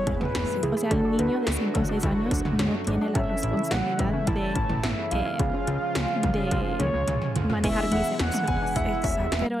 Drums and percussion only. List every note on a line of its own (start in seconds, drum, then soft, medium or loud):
0.07 kick medium
0.07 closed hi-hat medium
0.21 mid tom medium
0.35 snare loud
0.35 closed hi-hat medium
0.63 closed hi-hat medium
0.91 kick loud
0.91 closed hi-hat medium
1.19 closed hi-hat medium
1.47 snare loud
1.47 closed hi-hat medium
1.75 kick medium
1.75 closed hi-hat medium
1.75 mid tom medium
2.03 kick medium
2.03 closed hi-hat medium
2.31 kick medium
2.31 closed hi-hat medium
2.45 mid tom medium
2.59 snare loud
2.59 closed hi-hat medium
2.87 closed hi-hat medium
3.15 kick loud
3.15 closed hi-hat medium
3.43 closed hi-hat medium
3.71 snare loud
3.71 closed hi-hat medium
3.99 kick medium
3.99 closed hi-hat medium
3.99 mid tom medium
4.27 kick medium
4.27 closed hi-hat medium
4.55 kick loud
4.55 closed hi-hat medium
4.69 mid tom medium
4.83 snare loud
4.83 closed hi-hat medium
5.11 closed hi-hat medium
5.39 kick loud
5.39 closed hi-hat medium
5.67 closed hi-hat medium
5.95 snare loud
5.95 closed hi-hat medium
6.23 kick medium
6.23 closed hi-hat medium
6.23 mid tom medium
6.51 kick medium
6.51 closed hi-hat medium
6.51 high tom medium
6.80 closed hi-hat medium
6.80 mid tom medium
7.08 closed hi-hat medium
7.08 mid tom medium
7.22 mid tom medium
7.36 closed hi-hat medium
7.36 floor tom loud
7.50 floor tom medium
7.64 kick loud
7.64 closed hi-hat medium
7.64 crash loud
7.92 closed hi-hat medium
8.19 snare loud
8.19 closed hi-hat medium
8.34 mid tom loud
8.48 kick medium
8.48 closed hi-hat medium
8.76 kick loud
8.76 closed hi-hat medium
9.04 kick medium
9.04 closed hi-hat medium
9.32 snare loud
9.32 closed hi-hat medium